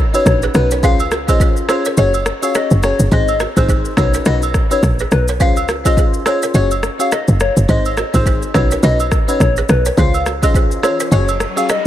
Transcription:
0.14 C#4 D#4 F#4 B4 C#5, high agogo, shaker
0.26 A#1 C#5, kick, cross-stick, shaker
0.42 G#4 B4, shaker
0.54 B1 C#4 D#4 F#4 B4, cross-stick, shaker
0.71 A#4 C#5, shaker
0.83 C#2 C#4 F4 G#4 C5 F5, kick, shaker
1.00 high agogo, shaker
1.11 F#4 A#4, cross-stick, shaker
1.28 C#4 F4 G#4 C5 D#5, kick, high agogo, shaker
1.40 G#4 C5, kick, shaker
1.57 shaker
1.69 C#4 F4 G#4 C5 C#5, cross-stick, high agogo, shaker
1.85 A#4 C#5, shaker
1.97 F#1 C#4 F#4 G#4 C#5 D#5, shaker
2.14 high agogo, shaker
2.26 cross-stick, shaker
2.42 C#4 F#4 G#4 C#5 F5, high agogo, shaker
2.55 G#4 C#5 D#5, cross-stick, shaker
2.71 F#1, shaker
2.83 C#4 F#4 G#4 C#5, cross-stick, shaker
2.99 F#1, shaker
3.11 G#1 C4 D#4 G#4 C5 D#5, kick, shaker
3.28 high agogo, shaker
3.40 F#4 A#4, cross-stick, shaker
3.57 G#1 C4 D#4 F4 G#4 C5, kick, high agogo, shaker
3.68 G#4 C5, kick, shaker
3.85 shaker
3.97 B1 C#4 D#4 F#4 B4 C#5, kick, cross-stick, high agogo, shaker
4.14 A#4 C#5, shaker
4.25 B1 C#4 D#4 F#4 B4 D#5, cross-stick, shaker
4.42 high agogo, shaker
4.54 kick, cross-stick, shaker
4.71 C#4 D#4 F#4 B4 C#5, high agogo, shaker
4.83 A#1, kick, cross-stick, shaker
4.99 G#4 B4, shaker
5.11 B1 B4, cross-stick, shaker
5.28 A#4 C#5, shaker
5.40 C#2 C#4 F4 G#4 C5 F5, kick, shaker
5.57 high agogo, shaker
5.68 F#4 A#4, cross-stick, shaker
5.85 C#4 F4 G#4 C5 D#5, kick, high agogo, shaker
5.97 G#4 C5, kick, shaker
6.14 shaker
6.26 C#4 F4 G#4 C5 C#5, cross-stick, high agogo, shaker
6.42 A#4 C#5, shaker
6.54 F#1 C#4 F#4 G#4 C#5 D#5, shaker
6.71 high agogo, shaker
6.83 cross-stick, shaker
6.99 C#4 F#4 G#4 C#5 F5, high agogo, shaker
7.12 G#4 C#5 D#5, cross-stick, shaker
7.28 F#1, shaker
7.40 C#5, cross-stick, shaker
7.57 F#1, shaker
7.68 G#1 C4 D#4 G#4 C5 D#5, kick, shaker
7.85 high agogo, shaker
7.97 F#4 A#4, cross-stick, shaker
8.14 G#1 C4 D#4 F4 G#4 C5, kick, high agogo, shaker
8.26 G#4 C5, kick, shaker
8.42 shaker
8.54 B1 C#4 D#4 F#4 B4 C#5, kick, cross-stick, high agogo, shaker
8.71 A#4 C#5, shaker
8.83 B1 C#4 D#4 F#4 B4 D#5, shaker
9.00 high agogo, shaker
9.12 kick, cross-stick, shaker
9.28 C#4 D#4 F#4 B4 C#5, high agogo, shaker
9.40 A#1 C#5, kick, cross-stick, shaker
9.56 G#4 B4, shaker
9.69 B1 B4, cross-stick, shaker
9.85 A#4 C#5, shaker
9.97 C#2 C#4 F4 G#4 C5 F5, kick, riser, shaker
10.14 high agogo, shaker
10.26 F#4 A#4, cross-stick, shaker
10.42 C#4 F4 G#4 C5 D#5, kick, high agogo, shaker
10.54 G#4 C5, kick, shaker
10.71 shaker
10.83 C#4 F4 G#4 C5 C#5, cross-stick, high agogo, shaker
11.00 A#4 C#5, shaker
11.11 F#1 C#4 F#4 G#4 C#5 D#5, shaker
11.28 high agogo, shaker
11.40 cross-stick, shaker
11.56 C#4 F#4 G#4 C#5 F5, high agogo, shaker
11.69 G#4 C#5 D#5, cross-stick, shaker

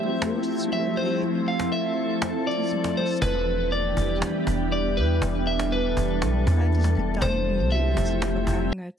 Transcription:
Already playing: F3 A3 C4 E4 G4 E5
0.22 cajon slap
0.72 E5, cajon slap
0.97 C5, cajon slap
1.22 A4, cajon slap
1.48 F5
1.60 cajon slap
1.72 E5, cajon slap
2.22 cajon slap
2.47 D5
2.72 cajon slap
2.84 cajon slap
2.97 C5, cajon slap
3.22 E1 E3 G3 B3 D4 G4 B4, cajon bass
3.72 D5, cajon slap
3.97 E1, cajon bass
4.22 cajon slap
4.47 E1, cajon bass
4.72 D5, cajon slap
4.97 E2 B4, cajon slap
5.22 E1 A4, cajon bass
5.47 E5
5.59 cajon slap
5.72 B4, cajon slap
5.97 E1, cajon bass
6.22 B1, cajon slap
6.47 E2, cajon bass
6.72 cajon slap
6.84 cajon slap
6.97 E1, cajon slap
7.21 F1 F3 A3 C4 E4 G4 C5, cajon bass
7.59 C2
7.72 E5, cajon slap
7.97 F1, cajon bass
8.22 cajon slap
8.47 F1, cajon bass

